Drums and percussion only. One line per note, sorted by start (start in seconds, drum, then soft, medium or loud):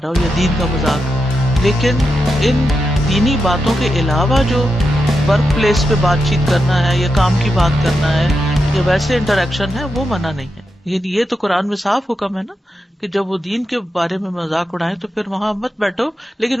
0.15 kick loud
0.15 crash medium
0.60 crash medium
0.86 snare loud
0.86 crash medium
1.30 crash medium
1.56 kick loud
1.56 crash medium
2.00 kick loud
2.00 crash medium
2.26 snare loud
2.26 crash medium
2.69 kick loud
2.69 crash medium
2.96 kick loud
2.96 crash medium
3.40 crash medium
3.67 snare loud
3.67 crash medium
4.11 crash medium
4.36 kick loud
4.36 crash medium
4.80 kick loud
4.80 crash medium
5.07 snare loud
5.07 crash medium
5.50 kick loud
5.50 crash medium
5.76 kick loud
5.76 crash medium
6.21 crash medium
6.46 snare loud
6.46 crash medium
6.90 crash medium
7.17 kick loud
7.17 crash medium
7.59 kick loud
7.59 crash medium
7.86 snare loud
7.86 crash medium
8.30 kick loud
8.30 crash medium
8.56 kick loud
8.56 crash medium
9.00 crash medium
9.27 snare loud
9.27 crash medium
9.70 crash medium
9.96 kick loud
9.96 crash medium
10.40 crash medium
10.67 snare medium
10.86 high tom medium
11.08 mid tom medium
11.21 floor tom medium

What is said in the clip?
رہا ہو یا دین کا مذاق۔ لیکن ان دینی باتوں کے علاوہ جو ورک پلیس پہ بات چیت کرنا ہے یا کام کی بات کرنا ہے یا ویسے انٹریکشن ہے، وہ منع نہیں ہے۔ یعنی یہ تو قرآن میں صاف حکم ہے نا کہ جب وہ دین کے بارے میں مذاق اڑائے تو پھر وہاں مت بیٹھو، لیکن